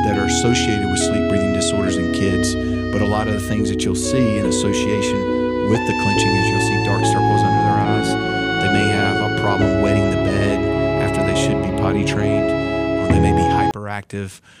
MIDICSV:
0, 0, Header, 1, 5, 480
1, 0, Start_track
1, 0, Key_signature, 4, "major"
1, 0, Tempo, 862069
1, 1511, Time_signature, 4, 2, 24, 8
1, 5347, Tempo, 875912
1, 7598, End_track
2, 0, Start_track
2, 0, Title_t, "Violin"
2, 0, Program_c, 0, 40
2, 0, Note_on_c, 0, 80, 72
2, 74, Note_on_c, 0, 78, 65
2, 82, Note_off_c, 0, 80, 0
2, 521, Note_off_c, 0, 78, 0
2, 521, Note_on_c, 0, 78, 43
2, 560, Note_on_c, 0, 76, 61
2, 569, Note_off_c, 0, 78, 0
2, 1044, Note_on_c, 0, 75, 61
2, 1052, Note_off_c, 0, 76, 0
2, 1517, Note_off_c, 0, 75, 0
2, 1525, Note_on_c, 0, 75, 56
2, 1975, Note_off_c, 0, 75, 0
2, 2244, Note_on_c, 0, 73, 58
2, 2477, Note_on_c, 0, 71, 69
2, 2485, Note_off_c, 0, 73, 0
2, 3197, Note_on_c, 0, 81, 89
2, 3205, Note_off_c, 0, 71, 0
2, 3909, Note_on_c, 0, 80, 75
2, 3918, Note_off_c, 0, 81, 0
2, 4388, Note_off_c, 0, 80, 0
2, 4391, Note_on_c, 0, 78, 77
2, 5353, Note_on_c, 0, 76, 70
2, 5361, Note_off_c, 0, 78, 0
2, 5714, Note_on_c, 0, 75, 60
2, 5722, Note_off_c, 0, 76, 0
2, 5831, Note_on_c, 0, 76, 62
2, 5839, Note_off_c, 0, 75, 0
2, 6548, Note_off_c, 0, 76, 0
2, 6798, Note_on_c, 0, 76, 60
2, 7282, Note_on_c, 0, 80, 76
2, 7291, Note_off_c, 0, 76, 0
2, 7598, Note_off_c, 0, 80, 0
2, 7598, End_track
3, 0, Start_track
3, 0, Title_t, "Tine electric piano"
3, 0, Program_c, 1, 4
3, 0, Control_c, 1, 64, 127
3, 0, Note_on_c, 1, 40, 44
3, 0, Note_on_c, 1, 47, 43
3, 0, Note_on_c, 1, 59, 61
3, 0, Note_on_c, 1, 61, 58
3, 0, Note_on_c, 1, 64, 59
3, 0, Note_on_c, 1, 68, 67
3, 65, Note_off_c, 1, 59, 0
3, 65, Note_on_c, 1, 59, 48
3, 72, Note_off_c, 1, 61, 0
3, 72, Note_on_c, 1, 61, 45
3, 74, Note_off_c, 1, 64, 0
3, 74, Note_on_c, 1, 64, 42
3, 77, Note_off_c, 1, 68, 0
3, 77, Note_on_c, 1, 68, 53
3, 527, Note_off_c, 1, 59, 0
3, 530, Note_off_c, 1, 61, 0
3, 531, Note_off_c, 1, 64, 0
3, 533, Note_off_c, 1, 68, 0
3, 550, Note_on_c, 1, 59, 49
3, 555, Note_on_c, 1, 61, 46
3, 557, Note_on_c, 1, 64, 42
3, 564, Note_on_c, 1, 68, 55
3, 1007, Note_off_c, 1, 59, 0
3, 1010, Note_off_c, 1, 61, 0
3, 1011, Note_off_c, 1, 64, 0
3, 1014, Note_off_c, 1, 68, 0
3, 1033, Note_on_c, 1, 59, 46
3, 1037, Note_on_c, 1, 61, 47
3, 1038, Note_on_c, 1, 64, 46
3, 1046, Note_on_c, 1, 71, 51
3, 1251, Note_off_c, 1, 47, 0
3, 1252, Note_off_c, 1, 40, 0
3, 1264, Note_off_c, 1, 59, 0
3, 1271, Note_on_c, 1, 59, 54
3, 1272, Note_on_c, 1, 42, 42
3, 1272, Note_on_c, 1, 63, 47
3, 1274, Note_off_c, 1, 61, 0
3, 1275, Note_off_c, 1, 64, 0
3, 1275, Note_on_c, 1, 35, 44
3, 1277, Note_on_c, 1, 66, 45
3, 1278, Note_off_c, 1, 71, 0
3, 1278, Control_c, 1, 64, 0
3, 1280, Note_on_c, 1, 69, 59
3, 1375, Control_c, 1, 64, 127
3, 1953, Note_off_c, 1, 59, 0
3, 1954, Note_off_c, 1, 63, 0
3, 1956, Note_off_c, 1, 66, 0
3, 1958, Note_off_c, 1, 69, 0
3, 1991, Note_on_c, 1, 59, 52
3, 1994, Note_on_c, 1, 63, 47
3, 1996, Note_on_c, 1, 66, 48
3, 2000, Note_on_c, 1, 69, 54
3, 2444, Note_off_c, 1, 59, 0
3, 2446, Note_off_c, 1, 63, 0
3, 2446, Note_off_c, 1, 66, 0
3, 2449, Note_off_c, 1, 69, 0
3, 2467, Note_on_c, 1, 59, 52
3, 2467, Note_on_c, 1, 63, 45
3, 2471, Note_on_c, 1, 66, 46
3, 2474, Note_on_c, 1, 69, 57
3, 2920, Note_off_c, 1, 59, 0
3, 2921, Note_off_c, 1, 63, 0
3, 2923, Note_off_c, 1, 66, 0
3, 2924, Note_off_c, 1, 69, 0
3, 2940, Note_on_c, 1, 59, 50
3, 2944, Note_on_c, 1, 63, 49
3, 2947, Note_on_c, 1, 66, 47
3, 2950, Note_on_c, 1, 71, 57
3, 3162, Note_off_c, 1, 42, 0
3, 3163, Note_off_c, 1, 35, 0
3, 3397, Note_off_c, 1, 59, 0
3, 3400, Note_off_c, 1, 63, 0
3, 3401, Note_off_c, 1, 66, 0
3, 3403, Note_off_c, 1, 71, 0
3, 3424, Note_on_c, 1, 61, 69
3, 3429, Note_on_c, 1, 33, 47
3, 3429, Note_on_c, 1, 64, 64
3, 3430, Control_c, 1, 64, 0
3, 3431, Note_on_c, 1, 45, 46
3, 3432, Note_on_c, 1, 66, 65
3, 3434, Note_on_c, 1, 69, 78
3, 3540, Control_c, 1, 64, 127
3, 3881, Note_off_c, 1, 61, 0
3, 3883, Note_off_c, 1, 64, 0
3, 3885, Note_off_c, 1, 66, 0
3, 3886, Note_off_c, 1, 69, 0
3, 3897, Note_on_c, 1, 61, 53
3, 3899, Note_on_c, 1, 64, 49
3, 3906, Note_on_c, 1, 66, 49
3, 3908, Note_on_c, 1, 69, 60
3, 4358, Note_off_c, 1, 61, 0
3, 4359, Note_off_c, 1, 64, 0
3, 4362, Note_off_c, 1, 66, 0
3, 4363, Note_off_c, 1, 69, 0
3, 4380, Note_on_c, 1, 61, 49
3, 4385, Note_on_c, 1, 64, 47
3, 4387, Note_on_c, 1, 66, 46
3, 4389, Note_on_c, 1, 69, 57
3, 4840, Note_off_c, 1, 61, 0
3, 4842, Note_off_c, 1, 64, 0
3, 4843, Note_off_c, 1, 66, 0
3, 4845, Note_off_c, 1, 69, 0
3, 4855, Note_on_c, 1, 61, 50
3, 4861, Note_on_c, 1, 64, 45
3, 4866, Note_on_c, 1, 66, 45
3, 4868, Note_on_c, 1, 68, 46
3, 4903, Note_on_c, 1, 69, 56
3, 4904, Note_off_c, 1, 68, 0
3, 5319, Note_off_c, 1, 61, 0
3, 5322, Note_off_c, 1, 64, 0
3, 5324, Note_off_c, 1, 66, 0
3, 5329, Note_off_c, 1, 33, 0
3, 5330, Note_off_c, 1, 45, 0
3, 5336, Note_on_c, 1, 61, 69
3, 5341, Note_on_c, 1, 64, 65
3, 5343, Note_off_c, 1, 69, 0
3, 5344, Note_on_c, 1, 37, 47
3, 5345, Note_on_c, 1, 44, 46
3, 5345, Note_on_c, 1, 68, 63
3, 5348, Note_on_c, 1, 73, 75
3, 5357, Control_c, 1, 64, 0
3, 5440, Control_c, 1, 64, 127
3, 5795, Note_off_c, 1, 61, 0
3, 5798, Note_off_c, 1, 64, 0
3, 5800, Note_off_c, 1, 68, 0
3, 5801, Note_off_c, 1, 73, 0
3, 5811, Note_on_c, 1, 61, 50
3, 5816, Note_on_c, 1, 64, 47
3, 5819, Note_on_c, 1, 68, 47
3, 5824, Note_on_c, 1, 76, 53
3, 6274, Note_off_c, 1, 61, 0
3, 6276, Note_off_c, 1, 64, 0
3, 6277, Note_off_c, 1, 68, 0
3, 6280, Note_off_c, 1, 76, 0
3, 6301, Note_on_c, 1, 61, 52
3, 6301, Note_on_c, 1, 64, 44
3, 6308, Note_on_c, 1, 68, 47
3, 6310, Note_on_c, 1, 72, 46
3, 6343, Note_off_c, 1, 72, 0
3, 6345, Note_on_c, 1, 73, 55
3, 6762, Note_off_c, 1, 61, 0
3, 6762, Note_off_c, 1, 64, 0
3, 6765, Note_off_c, 1, 68, 0
3, 6783, Note_on_c, 1, 61, 57
3, 6784, Note_off_c, 1, 73, 0
3, 6787, Note_on_c, 1, 64, 52
3, 6791, Note_on_c, 1, 68, 54
3, 6793, Note_on_c, 1, 76, 69
3, 7244, Note_off_c, 1, 61, 0
3, 7246, Note_off_c, 1, 37, 0
3, 7246, Note_off_c, 1, 44, 0
3, 7246, Note_off_c, 1, 64, 0
3, 7248, Note_off_c, 1, 68, 0
3, 7249, Note_off_c, 1, 76, 0
3, 7267, Note_on_c, 1, 61, 71
3, 7271, Note_on_c, 1, 64, 72
3, 7273, Note_on_c, 1, 47, 51
3, 7274, Note_on_c, 1, 68, 65
3, 7277, Control_c, 1, 64, 0
3, 7278, Note_on_c, 1, 71, 81
3, 7383, Control_c, 1, 64, 127
3, 7598, Note_off_c, 1, 47, 0
3, 7598, Note_off_c, 1, 61, 0
3, 7598, Note_off_c, 1, 64, 0
3, 7598, Note_off_c, 1, 68, 0
3, 7598, Note_off_c, 1, 71, 0
3, 7598, End_track
4, 0, Start_track
4, 0, Title_t, "String section"
4, 0, Program_c, 2, 48
4, 3423, Note_on_c, 2, 61, 51
4, 3424, Note_on_c, 2, 66, 60
4, 3425, Note_on_c, 2, 45, 53
4, 3426, Note_on_c, 2, 52, 50
4, 3426, Note_on_c, 2, 54, 52
4, 5329, Note_off_c, 2, 61, 0
4, 5330, Note_off_c, 2, 45, 0
4, 5330, Note_off_c, 2, 66, 0
4, 5331, Note_off_c, 2, 52, 0
4, 5351, Note_on_c, 2, 64, 49
4, 5352, Note_on_c, 2, 37, 53
4, 5352, Note_on_c, 2, 49, 49
4, 5352, Note_on_c, 2, 68, 58
4, 7249, Note_off_c, 2, 54, 0
4, 7252, Note_off_c, 2, 64, 0
4, 7252, Note_off_c, 2, 68, 0
4, 7253, Note_off_c, 2, 37, 0
4, 7253, Note_off_c, 2, 49, 0
4, 7263, Note_on_c, 2, 52, 60
4, 7264, Note_on_c, 2, 59, 53
4, 7265, Note_on_c, 2, 61, 54
4, 7265, Note_on_c, 2, 66, 51
4, 7265, Note_on_c, 2, 68, 67
4, 7598, Note_off_c, 2, 52, 0
4, 7598, Note_off_c, 2, 59, 0
4, 7598, Note_off_c, 2, 61, 0
4, 7598, Note_off_c, 2, 66, 0
4, 7598, Note_off_c, 2, 68, 0
4, 7598, End_track
5, 0, Start_track
5, 0, Title_t, "Cello"
5, 0, Program_c, 3, 42
5, 7264, Note_on_c, 3, 40, 72
5, 7598, Note_off_c, 3, 40, 0
5, 7598, End_track
0, 0, End_of_file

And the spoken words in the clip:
that are associated with sleep breathing disorders in kids, but a lot of the things that you'll see in association with the clenching is you'll see dark circles under their eyes. They may have a problem wetting the bed after they should be potty trained. Um, they may be hyperactive.